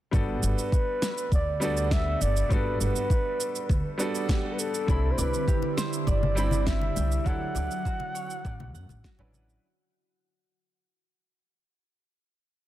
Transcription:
0.11 upright bass G1, grand piano G3 B3 D4 F#4 A4, kick, cabasa
0.43 upright bass G1, flugelhorn B4, cabasa
0.59 cabasa
0.72 kick, cabasa
1.02 snare, cabasa
1.18 cabasa
1.32 upright bass D2, flugelhorn D5, kick, cabasa
1.60 grand piano G3 B3 D4 F#4 A4, flugelhorn D5, cabasa
1.77 cabasa
1.91 flugelhorn E5, kick, snare, cabasa
2.21 upright bass G1, flugelhorn D5, cabasa
2.37 cabasa
2.49 upright bass G1, grand piano G3 B3 D4 F#4 A4, flugelhorn B4, kick, cabasa
2.80 upright bass G1, flugelhorn B4, cabasa
2.96 cabasa
3.10 kick, cabasa
3.41 cabasa
3.56 cabasa
3.69 upright bass D2, kick, cabasa
3.98 grand piano G3 B3 D4 F#4 A4, cabasa
4.15 cabasa
4.29 flugelhorn G4, kick, snare, cabasa
4.52 flugelhorn B4
4.59 flugelhorn A4, cabasa
4.74 cabasa
4.87 upright bass C2, analog synth pad D3 C4 E4, grand piano G3 C4 D4 E4 B5, harp E4, kick, cabasa
5.12 flugelhorn C5
5.18 upright bass C2, flugelhorn B4, harp D5, low conga, cabasa
5.34 cabasa
5.48 harp G4, kick, cabasa
5.62 muted conga
5.77 harp C5, snare, cabasa
5.93 cabasa
6.07 upright bass G1, harp D5, flugelhorn D5, kick, muted conga, cabasa
6.23 high conga
6.35 grand piano G3 C4 D4 E4 B5, harp G5, cabasa
6.51 high conga, cabasa
6.67 harp G4, flugelhorn E5, kick, snare, muted conga, cabasa
6.81 muted conga
6.96 upright bass C2, harp G5, low conga, cabasa
7.12 cabasa
7.24 upright bass D2, grand piano F#3 D4 E4 A4, analog synth pad F#3, harp E4, flugelhorn F#5, kick, cabasa
7.55 upright bass D2, harp D5, low conga, cabasa
7.71 cabasa
7.85 harp F#4, kick, cabasa
8.00 muted conga
8.15 harp C#5, cabasa
8.30 cabasa
8.45 upright bass A1, harp D5, kick, cabasa
8.60 muted conga, high conga
8.74 upright bass F#2, harp F#5, cabasa
8.89 upright bass A1, muted conga, high conga, cabasa
9.04 harp F#4, kick, snare, cabasa
9.19 upright bass A1, grand piano F#3 C#4 D4 E4 B4, muted conga, low conga
9.33 harp F#5, high conga, cabasa
9.49 cabasa

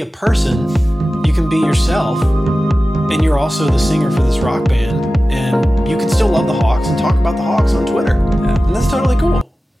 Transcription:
0.26 tine electric piano D#3 G#3 C4 F4, analog synth pad G#3 F5 C6 D#6, ambient pad F4, kick
0.49 ambient pad D#5, high conga, low conga
0.75 kick
1.00 low conga
1.13 high conga
1.22 ambient pad G#4, kick
1.62 tine electric piano D#3 G#3 C4 F4
1.73 kick
1.87 high conga
2.21 tine electric piano D#3 G#3 C4 G4, kick
2.46 high conga, low conga
2.71 kick
2.95 low conga
3.09 high conga
3.20 kick
3.68 tine electric piano D#3 G#3 C4 F4, kick
3.82 high conga
4.17 tine electric piano G#3 C#4 F4 A#4, analog synth pad G#3 A#5, ambient pad C#4, kick
4.41 high conga, low conga
4.66 kick
4.85 ambient pad A#4
4.90 low conga
5.03 high conga
5.15 kick
5.52 tine electric piano G#3 C#4 F4 A#4
5.63 kick
5.77 high conga
6.12 tine electric piano G#3 C#4 F4 C5, kick
6.36 high conga, low conga
6.61 kick
6.86 low conga
6.99 high conga
7.10 kick
7.58 tine electric piano G#3 C#4 F4 A#4, kick
7.72 high conga
8.07 fm bass F1, tine electric piano D#3 G#3 C4 F4, ambient pad D#4, analog synth pad C6 D#6, kick
8.17 ambient pad G#3
8.32 high conga, low conga
8.45 fm bass F1
8.56 kick
8.80 fm bass F1, low conga
8.94 high conga
9.05 kick
9.19 fm bass F1

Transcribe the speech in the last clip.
a person you can be yourself and you're also the singer for this rock band and you can still love the hawks and talk about the hawks on twitter Yeah. and that's totally cool